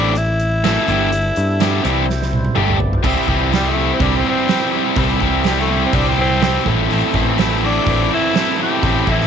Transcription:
Already playing: picked electric bass A1, overdriven electric guitar A2 E3 C4 E4 A4, tonewheel organ G3 C4 E4 A4, distorted electric guitar A3, tenor saxophone D4
0.15 tenor saxophone E4, closed hi-hat
0.40 closed hi-hat
0.64 overdriven electric guitar A2 E3 C4 E4 A4, distorted electric guitar A3, snare, closed hi-hat
0.88 picked electric bass G1, overdriven electric guitar G2 D3 G3 B3 D4 G4, tonewheel organ G3 B3 D4 A4, closed hi-hat
1.12 closed hi-hat
1.36 picked electric bass G2, closed hi-hat
1.60 overdriven electric guitar G2 D3 G3 B3 D4 G4, snare, closed hi-hat
1.82 picked electric bass C2, overdriven electric guitar C3 E3 G3 E4 G4, tonewheel organ G3 C4 E4 C5, distorted electric guitar C4, closed hi-hat
2.10 snare
2.22 snare
2.33 high tom
2.45 high tom
2.55 picked electric bass G1, overdriven electric guitar G3 A3 D4 G4, tonewheel organ A3 D4 G4 D5, mid tom
2.68 mid tom
2.74 tonewheel organ A3 B3 C4
2.80 tonewheel organ D4, floor tom
2.86 tonewheel organ E4 F4
2.91 tonewheel organ G4 A4, floor tom
2.96 tonewheel organ B4 C5
3.02 picked electric bass C2, overdriven electric guitar C3 G3 C4, distorted electric guitar E3, tonewheel organ G3 C4 E4 C5 D5, kick, crash
3.06 overdriven electric guitar E4 G4
3.28 picked electric bass C2, overdriven electric guitar C3 G3 C4 E4 G4, distorted electric guitar E3, kick
3.51 overdriven electric guitar C3 G3 C4 E4 G4, distorted electric guitar E3, snare, open hi-hat
3.55 tenor saxophone G3
3.68 tenor saxophone A3
3.76 overdriven electric guitar C3 G3 C4 E4 G4, distorted electric guitar E3
3.93 tenor saxophone C4
3.99 picked electric bass C2, overdriven electric guitar C3 G3 C4 E4 G4, distorted electric guitar E3, tenor saxophone D4, kick, open hi-hat
4.17 tenor saxophone C4
4.24 overdriven electric guitar C3 G3 C4 E4 G4, distorted electric guitar E3
4.29 tenor saxophone C4
4.48 overdriven electric guitar C3 G3 C4 E4 G4, distorted electric guitar E3, snare, open hi-hat
4.71 overdriven electric guitar C3 G3 C4 E4 G4, distorted electric guitar E3
4.96 picked electric bass C2, overdriven electric guitar C3 G3 C4 E4 G4, distorted electric guitar E3, kick, open hi-hat
5.20 picked electric bass C2, overdriven electric guitar C3 G3 C4 E4 G4, distorted electric guitar E3, kick
5.44 overdriven electric guitar C3 G3 C4 E4 G4, distorted electric guitar E3, snare, open hi-hat
5.49 tenor saxophone G3
5.60 tenor saxophone A3
5.70 overdriven electric guitar C3 G3 C4 E4 G4, distorted electric guitar E3
5.86 tenor saxophone C4
5.93 picked electric bass C2, overdriven electric guitar C3 G3 C4 E4 G4, distorted electric guitar E3, tenor saxophone D4, kick, open hi-hat
6.09 tenor saxophone C4
6.18 overdriven electric guitar C3 G3 C4 E4 G4, distorted electric guitar E3, tenor saxophone C4
6.41 overdriven electric guitar C3 G3 C4 E4 G4, distorted electric guitar E3, snare, open hi-hat
6.64 picked electric bass A1, overdriven electric guitar A2 E3 C4 E4 A4, tonewheel organ A3 C4 E4 C5, distorted electric guitar A3, kick
6.89 picked electric bass A1, overdriven electric guitar A2 E3 C4 E4 A4, open hi-hat
6.93 distorted electric guitar A3
7.14 picked electric bass A1, overdriven electric guitar A2 E3 C4 E4 A4, distorted electric guitar A3, kick
7.37 overdriven electric guitar A2 E3 C4 E4 A4, distorted electric guitar A3, snare, open hi-hat
7.61 overdriven electric guitar A2 E3 C4 E4 A4, distorted electric guitar A3
7.65 tenor saxophone D4
7.85 picked electric bass A1, overdriven electric guitar A2 E3 C4 E4 A4, distorted electric guitar A3, kick, open hi-hat
8.10 overdriven electric guitar A2 E3 C4 E4 A4, distorted electric guitar A3
8.14 tenor saxophone E4
8.34 overdriven electric guitar A2 E3 C4 E4 A4, snare, open hi-hat
8.38 distorted electric guitar A3
8.58 overdriven electric guitar A2 E3 C4 E4 A4, distorted electric guitar A3
8.63 tenor saxophone G4
8.82 picked electric bass A1, overdriven electric guitar A2 E3 C4 E4 A4, distorted electric guitar A3, kick, open hi-hat
9.07 picked electric bass A1, overdriven electric guitar A2 E3 C4 E4 A4, distorted electric guitar A3, tenor saxophone E4, kick
9.20 snare

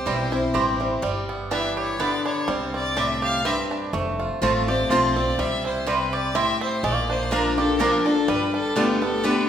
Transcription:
Already playing: steel-string acoustic guitar C3, five-string banjo C4 G4, fiddle C5
0.06 upright bass B1, steel-string acoustic guitar E3 G3 C4 E4, five-string banjo G3, mandolin C4 E4 C5 G5
0.32 steel-string acoustic guitar C4 E4, five-string banjo E4
0.54 upright bass A1, steel-string acoustic guitar E3 G3 C4 E4, mandolin C4 E4 C5 G5, five-string banjo G4
0.80 five-string banjo G3, steel-string acoustic guitar C4 E4
1.02 upright bass G1, steel-string acoustic guitar G3, five-string banjo G3
1.29 five-string banjo B3
1.51 steel-string acoustic guitar E3, mandolin B3 E4 B4 G5, five-string banjo D4, fiddle E5
1.77 five-string banjo G4, fiddle C#5
1.99 steel-string acoustic guitar D3, mandolin B3 E4 B4 G5, five-string banjo B3, fiddle D5
2.26 five-string banjo D4, fiddle C#5
2.48 upright bass C2, steel-string acoustic guitar C3, five-string banjo G3, fiddle C5
2.74 five-string banjo C4, fiddle D5
2.96 steel-string acoustic guitar A2, mandolin C4 E4 D5 G5, five-string banjo D4, fiddle E5
3.22 five-string banjo G4, fiddle F5
3.45 steel-string acoustic guitar G2, mandolin C4 E4 D5 G5, five-string banjo C4, fiddle E5
3.71 five-string banjo D4
3.93 upright bass F1, steel-string acoustic guitar F2, five-string banjo A3
4.20 five-string banjo F4
4.42 upright bass A1, steel-string acoustic guitar F3 A3 C4 F4, five-string banjo A3, mandolin C4 F4 C5 A5
4.68 steel-string acoustic guitar C4 F4, five-string banjo G4, fiddle D5
4.90 upright bass B1, steel-string acoustic guitar F3 A3 C4 F4, mandolin C4 F4 C5 A5, five-string banjo F4, fiddle C5
5.16 five-string banjo C4, steel-string acoustic guitar C4 F4, fiddle D5
5.38 upright bass C2, steel-string acoustic guitar C3, five-string banjo G3, fiddle E5
5.65 five-string banjo E4, fiddle C5
5.87 steel-string acoustic guitar C3, five-string banjo G3, mandolin C4 E4 C5 G5, fiddle B4
6.13 five-string banjo G4, fiddle D5
6.35 steel-string acoustic guitar A2, mandolin C4 E4 C5 G5, five-string banjo E4, fiddle E5
6.61 five-string banjo C4, fiddle C5
6.83 upright bass A#1, steel-string acoustic guitar A#2, five-string banjo G#3, fiddle D5
6.94 five-string banjo A#3
7.10 five-string banjo D4, fiddle C5
7.31 steel-string acoustic guitar F3 A#3 D4 F4, mandolin A#3 F4 D5 A#5, five-string banjo A#3, fiddle A#4
7.57 steel-string acoustic guitar D4 F4, five-string banjo G4, fiddle A4
7.79 steel-string acoustic guitar F3 A#3 D4 F4, mandolin A#3 F4 D5 A#5, five-string banjo D4, fiddle A#4
8.05 five-string banjo D4, steel-string acoustic guitar D4 F4, fiddle A4
8.28 upright bass G1, steel-string acoustic guitar G2, five-string banjo G3, fiddle B4
8.54 five-string banjo D4, fiddle A4
8.76 steel-string acoustic guitar D3 A3 B3 G4, five-string banjo G3, mandolin B3 G4 D5 A5, fiddle F4
9.01 five-string banjo B3, steel-string acoustic guitar B3 G4, fiddle A4
9.24 steel-string acoustic guitar D3 A3 B3 G4, mandolin B3 G4 D5 A5, five-string banjo D4, fiddle B4

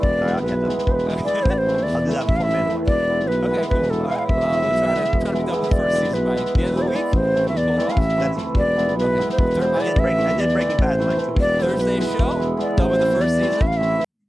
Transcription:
0.00 tuba E1, ney D5, kick
0.23 hammered dulcimer E3 G#3 B3 E4, snare
0.36 snare
0.42 tuba B1, ney B4
0.47 snare
0.65 hammered dulcimer E3 G#3 B3 E4
0.69 snare
0.78 snare
0.85 tuba E1, ney B4, kick
0.91 ney B4 C5
0.98 snare
1.05 hammered dulcimer E3 G#3 B3 E4, snare
1.24 hammered dulcimer E3 G#3 B3 E4, ney D5, snare
1.43 tuba A1, ney C5, kick
1.50 ney D5
1.58 ney C5
1.66 hammered dulcimer E3 A3 C4 E4, snare
1.77 snare
1.83 tuba E2, ney D5, snare
2.07 hammered dulcimer E3 A3 C4 E4, snare
2.19 snare
2.26 tuba A1, ney E5, kick
2.36 ney F5, snare
2.42 ney E5
2.48 hammered dulcimer E3 A3 C4 E4, snare
2.67 hammered dulcimer E3 A3 C4 E4, snare
2.87 tuba E1, ney D5, kick
3.08 hammered dulcimer E3 G#3 B3 E4
3.20 snare
3.27 tuba B1, ney B4, snare
3.50 hammered dulcimer E3 G#3 B3 E4
3.62 snare
3.69 tuba E1, ney B4, kick
3.82 snare
3.90 hammered dulcimer E3 G#3 B3 E4, ney A4, snare
4.09 hammered dulcimer E3 G#3 B3 E4, ney F5, snare
4.16 ney F5 G#5
4.27 tuba E1, ney E5, kick
4.40 snare
4.51 hammered dulcimer E3 G#3 B3 E4, snare
4.62 snare
4.70 tuba B1, snare
4.92 hammered dulcimer E3 G#3 B3 E4, snare
5.04 snare
5.12 tuba E1, kick
5.24 snare
5.32 hammered dulcimer E3 G#3 B3 E4, snare
5.51 hammered dulcimer E3 G#3 B3 E4, snare
5.63 ney E5, snare
5.71 tuba E1, ney D5, kick
5.93 hammered dulcimer E3 G#3 B3 E4, snare
6.04 snare
6.13 tuba B1, ney B4, snare
6.35 hammered dulcimer E3 G#3 B3 E4, snare
6.45 snare
6.54 tuba E1, ney B4, kick
6.66 snare
6.75 hammered dulcimer E3 G#3 B3 E4, ney C5, snare
6.82 ney D5
6.88 ney C5
6.94 hammered dulcimer E3 G#3 B3 E4, ney D5, snare
7.13 tuba A1, ney C5, kick
7.35 hammered dulcimer E3 A3 C4 E4, snare
7.46 ney E5, snare
7.54 tuba E2, ney D5, snare
7.77 hammered dulcimer E3 A3 C4 E4, snare
7.88 ney F5, snare
7.96 tuba A1, ney E5, kick
8.09 snare
8.16 hammered dulcimer E3 A3 C4 E4, snare
8.35 hammered dulcimer E3 A3 C4 E4, snare
8.54 tuba E1, ney D5, kick
8.76 hammered dulcimer E3 G#3 B3 E4, snare
8.88 snare
8.96 tuba B1, ney B4, snare
9.17 hammered dulcimer E3 G#3 B3 E4, snare
9.30 ney C5, snare
9.38 tuba E1, ney B4, kick
9.50 snare
9.57 hammered dulcimer E3 G#3 B3 E4, snare
9.61 ney C5
9.76 hammered dulcimer E3 G#3 B3 E4, snare
9.81 ney D5
9.96 tuba A1, ney E5, kick
10.17 hammered dulcimer E3 A3 C4 E4, snare
10.28 snare
10.37 tuba E2, ney D5, snare
10.49 snare
10.58 hammered dulcimer E3 A3 C4 E4, snare
10.69 snare
10.78 tuba A1, kick
10.83 ney C5
10.98 hammered dulcimer E3 A3 C4 E4, snare
11.09 snare
11.16 hammered dulcimer E3 A3 C4 E4, snare
11.35 tuba E1, kick
11.40 ney D5
11.57 hammered dulcimer E3 G#3 B3 E4, snare
11.62 ney C5
11.68 snare
11.77 tuba B1, ney B4, snare
11.98 hammered dulcimer E3 G#3 B3 E4, snare
12.10 snare
12.19 tuba E1, kick
12.23 ney B4
12.29 snare
12.38 hammered dulcimer E3 G#3 B3 E4, snare
12.57 hammered dulcimer E3 G#3 B3 E4, ney D5, snare
12.77 tuba A1, ney C5, kick
12.98 hammered dulcimer E3 A3 C4 E4, snare
13.09 snare
13.19 tuba E2, ney D5, snare
13.41 hammered dulcimer E3 A3 C4 E4, snare
13.51 snare
13.60 tuba A1, ney E5, kick
13.67 ney F5
13.71 snare
13.77 hammered dulcimer E3 A3 C4, ney E5
13.82 hammered dulcimer E4, snare
13.98 hammered dulcimer E3 A3 C4 E4, snare

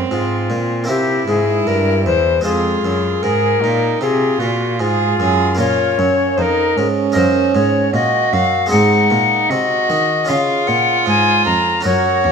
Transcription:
Already playing: violin C4, harpsichord F4
0.10 cello G#2, harpsichord G#2, recorder F4
0.49 cello A#2, harpsichord A#2
0.84 harpsichord A#3 C4 E4
0.88 harpsichord C3, cello C3, violin E4, recorder G4
1.28 cello G#2, harpsichord G#2, recorder G#4
1.66 cello G2, harpsichord G2, recorder A#4
2.05 cello E2, harpsichord E2, recorder C5
2.41 cello F2, harpsichord G#3 C4 F4, violin F4, recorder G#4
2.45 harpsichord F2
2.83 cello F#2, harpsichord F#2
3.23 harpsichord G#2, cello G#2, violin G#4, recorder A#4
3.62 cello A#2, harpsichord A#2, violin D#4
4.01 harpsichord C3, cello C3, violin F4, recorder G#4
4.39 harpsichord A#2, cello A#2, recorder F#4
4.80 harpsichord G#2, cello G#2, recorder F4, violin G#4
5.19 cello F#2, harpsichord F#2, violin G#4
5.55 cello A#2, harpsichord A#3 C#4 F4
5.59 harpsichord A#2, violin F4, recorder C#5
5.98 cello F#2, harpsichord F#2, violin C#4
6.37 cello F2, harpsichord F2, violin D#4, recorder C5
6.42 recorder A#4
6.76 cello G#2, harpsichord G#2, violin C#4
7.12 cello F#2, harpsichord A#3 D#4 A#4, recorder C5
7.16 harpsichord F#2
7.54 cello G#2, harpsichord G#2, recorder C#5
7.93 cello A#2, harpsichord A#2, violin F#4, recorder D#5
8.33 cello F#2, harpsichord F#2, recorder F5
8.66 harpsichord G#3 C4 D#4
8.70 cello G#2, harpsichord G#2 G#4, violin D#4, recorder F#5
9.11 harpsichord A#2, cello A#2
9.49 cello C3, harpsichord C3, violin F#4, recorder D#5
9.89 cello D#3, harpsichord D#3
10.25 harpsichord C#4 F4 G#4
10.29 cello C#3, harpsichord C#3, violin F4, recorder F5
10.67 harpsichord A#2, cello A#2, recorder F#5
11.06 harpsichord G#2, cello G#2, recorder G#5
11.45 harpsichord F2, cello F2, recorder A#5
11.81 harpsichord C#4 F#4 A#4
11.85 cello F#2, harpsichord F#2, violin F#4, recorder C#5
12.24 harpsichord D#2, cello D#2

